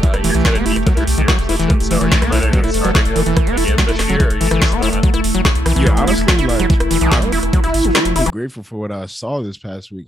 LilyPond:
<<
  \new Staff \with { instrumentName = "Ambient pad" } { \time 4/4 \key e \minor \tempo 4 = 144 <a g'>1 | a'1~ | a'1 | e'1~ |
e'1 | }
  \new Staff \with { instrumentName = "Acid bass" } { \clef bass \time 4/4 \key e \minor e16 r16 e16 e8 b16 e'16 r16 fis16 e'16 r16 dis16 fis16 r16 e'16 e16 | e16 r16 e16 e8 b16 e'16 r16 fis16 e'16 r16 fis16 e16 r16 e16 e16~ | e16 b16 e'16 r16 fis16 e'16 r16 fis16 e16 r16 e16 e8 b16 e'16 r16 | fis16 e'16 r16 fis16 e16 r16 e16 e8 b16 e'16 r16 fis16 e'16 r16 fis16 |
e16 r16 e16 e8 b16 e'16 r16 fis16 e'8 e16 g16 r16 e'16 e16 | }
  \new Staff \with { instrumentName = "Analog synth bass" } { \clef bass \time 4/4 \key e \minor r16 e,,16 e,,16 b,,16 r16 e,,16 e,,16 e,,16 r16 b,,16 b,,16 b,,16 r16 e,,16 e,,16 e,,16 | r16 e,,16 e,,16 e,,16 r16 b,,16 b,,16 b,,16 r16 e,,16 e,,16 e,,16 r16 e,,16 e,,16 e,,16 | r16 e,,16 e,,16 b,,16 r16 e,,16 e,,16 e,,16 r16 e,,16 g,,16 g,,16 r16 e,,16 e,,16 e,,16 | r16 e,,16 e,,16 e,,16 r16 b,,16 b,,16 b,,16 r16 e,,16 e,,16 e,,16 r16 e,,16 e,,16 e,,16 |
r16 e,,16 e,,16 b,,16 r16 e,,16 e,,16 e,,16 r16 e,,16 g,,16 g,,16 r16 e,,16 e,,16 e,,16 | }
  \new DrumStaff \with { instrumentName = "Drums" } \drummode { \time 4/4 <hh bd>16 <hh ss>16 hho16 hh16 <hh bd sn>16 hh16 hho16 <hh ss>16 <hh bd>16 hh16 hho16 hh16 <hh bd ss sn>16 hh16 hho16 hh16 | <hh bd ss>16 hh16 hho16 hh16 <hh bd sn>16 <hh ss>16 hho16 hh16 <hh bd>16 hh16 hho16 <hh ss>16 <hh bd sn>16 hh16 hho16 hh16 | <hh bd ss>16 hh16 hho16 hh16 <hh bd sn>16 hh16 <hho ss sn>16 hh16 <hh bd>16 hh16 hho16 <hh ss>16 <hh bd sn>16 hh16 hho16 hh16 | <hh bd>16 <hh ss>16 hho16 hh16 <hh bd sn>16 hh16 <hho ss>16 hh16 <hh bd>16 hh16 hho16 hh16 <hh bd ss sn>16 hh16 hho16 hh16 |
<hh bd>16 <hh ss>16 hho16 hh16 <hh bd sn>16 hh16 hho16 <hh ss>16 <hh bd>16 hh16 hho16 hh16 <hh ss sn>16 hh16 hho16 hh16 | }
>>